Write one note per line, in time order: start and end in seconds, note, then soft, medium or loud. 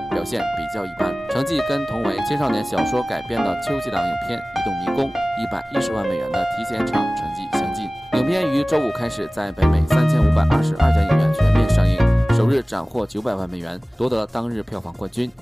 0.00 0.42 G5 medium
0.11 0.81 G3 medium
0.11 0.81 D#4 medium
0.11 0.82 F4 medium
0.40 1.02 F5 loud
0.99 1.82 G3 medium
0.99 1.82 D#4 medium
0.99 1.82 F4 medium
0.99 1.28 D#5 medium
1.29 1.57 C#5 medium
1.59 2.15 D#5 loud
2.04 2.39 G3 medium
2.04 2.39 D#4 medium
2.04 2.40 F4 medium
2.18 2.80 G#5 loud
2.49 2.72 A#3 medium
2.49 2.73 C#4 medium
2.49 2.73 F4 medium
2.78 3.25 A#3 medium
2.78 3.25 C#4 medium
2.78 3.25 D#4 medium
2.78 3.40 G5 loud
3.37 4.31 A#3 medium
3.37 4.31 C#4 medium
3.37 4.32 G#4 medium
3.37 3.68 F5 loud
3.67 3.98 D#5 medium
3.96 4.53 F5 loud
4.56 5.18 G5 loud
4.87 5.57 A3 medium
4.87 5.57 C4 medium
4.87 5.57 F4 medium
5.15 5.77 F5 loud
5.75 6.57 A3 medium
5.75 6.57 C4 medium
5.75 6.58 F4 medium
5.75 6.06 C#5 medium
6.04 6.36 C5 medium
6.34 6.96 F5 loud
6.80 6.95 A3 medium
6.80 6.95 C4 medium
6.80 6.95 F4 medium
6.93 7.42 G#3 medium
6.93 7.42 C#4 medium
6.93 7.42 D#4 medium
6.93 7.50 G#5 loud
7.53 8.01 G#3 medium
7.53 8.01 C#4 medium
7.53 8.01 F4 medium
7.53 8.15 G5 loud
8.12 9.06 G#3 medium
8.12 9.07 C#4 medium
8.12 9.07 D#4 medium
8.12 8.44 D#5 medium
8.43 8.74 C#5 medium
8.72 9.28 D#5 medium
9.62 9.82 D#2 loud
9.62 9.85 A#3 medium
9.62 9.85 D#4 medium
9.62 9.86 F4 medium
9.62 9.86 G4 loud
9.90 10.23 D#3 loud
9.90 10.38 A#3 medium
9.90 10.38 D#4 medium
9.90 10.38 F4 medium
9.90 10.39 A#4 medium
9.90 10.47 D#5 loud
10.22 10.53 D#2 loud
10.51 10.71 D#3 loud
10.51 10.98 A#3 medium
10.51 10.98 D#4 medium
10.51 10.98 F4 medium
10.51 10.98 A#4 medium
10.80 11.00 D#2 loud
10.80 11.11 F5 loud
11.09 11.30 D#3 loud
11.09 11.46 A#3 medium
11.09 11.46 D#4 medium
11.09 11.46 F4 medium
11.09 11.46 G4 medium
11.09 11.41 C#5 loud
11.39 11.60 G#1 loud
11.39 11.67 D#5 loud
11.55 11.90 A#3 medium
11.55 11.90 D#4 medium
11.55 11.90 F4 medium
11.55 11.90 G4 medium
11.69 11.89 A1 medium
11.69 11.97 D#5 medium
11.98 12.19 A#1 loud
11.98 12.23 A#3 medium
11.98 12.23 C#4 medium
11.98 12.23 F4 medium
11.98 12.23 A#4 medium
11.98 12.54 C#5 medium
12.29 12.49 A#2 loud
12.29 12.59 A#3 medium
12.29 12.59 C#4 medium
12.29 12.59 F4 medium
12.29 12.59 A#4 medium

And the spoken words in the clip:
表现比较一般，成绩跟同为青少年小说改编的秋季档影片《移动迷宫》一百一十万美元的提前场成绩相近。影片于周五开始在北美三千五百二十十二家影院全面上映，首日斩获九百万美元，夺得当日票房冠军。